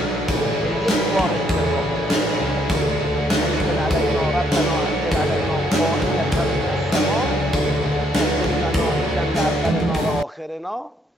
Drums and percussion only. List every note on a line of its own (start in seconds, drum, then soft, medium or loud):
0.28 kick loud
0.28 crash medium
0.88 snare loud
0.88 crash medium
1.19 kick medium
1.49 kick loud
1.49 crash medium
2.10 snare loud
2.10 crash medium
2.69 kick loud
2.69 crash medium
3.30 snare loud
3.30 crash medium
3.60 kick medium
3.91 kick loud
3.91 crash medium
4.52 snare loud
4.52 crash medium
5.11 kick loud
5.11 crash medium
5.71 snare loud
5.71 crash medium
6.02 kick medium
6.32 kick loud
6.32 crash medium
6.92 snare loud
6.92 crash medium
7.53 kick loud
7.53 crash medium
8.14 snare loud
8.14 crash medium
8.44 kick medium
8.74 kick loud
8.74 crash medium
9.34 snare medium
9.65 mid tom loud
9.80 floor tom medium
9.94 kick medium
9.94 open hi-hat medium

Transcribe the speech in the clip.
و یک بار اتفاق میفته انزل علینا ربنا انزل علینا مائدتا من السما تکون لنا ایدن لاولنا و آخرنا.